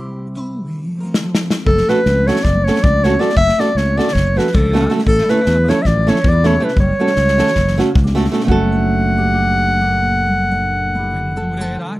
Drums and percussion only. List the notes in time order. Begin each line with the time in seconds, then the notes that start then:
1.14 snare
1.35 snare
1.50 snare
1.66 kick
1.77 snare
1.88 snare
2.06 snare
2.28 snare
2.36 snare
2.45 kick, snare
2.67 snare
2.76 snare
2.84 kick
3.04 snare
3.21 snare
3.29 snare
3.37 kick
3.49 snare
3.60 snare
3.77 snare
3.99 snare
4.08 snare
4.15 kick, snare
4.39 snare
4.47 snare
4.55 kick
4.75 snare
4.90 snare
4.99 snare
5.07 kick
5.18 snare
5.29 snare
5.46 snare
5.69 snare
5.85 kick, snare
6.08 snare
6.16 snare
6.24 kick
6.44 snare
6.68 snare
6.77 kick
7.07 snare
7.16 snare
7.28 snare
7.39 snare
7.47 snare
7.56 kick, snare
7.68 snare
7.79 snare
7.95 kick
8.06 snare
8.16 snare
8.25 snare
8.33 snare
8.40 snare
8.48 kick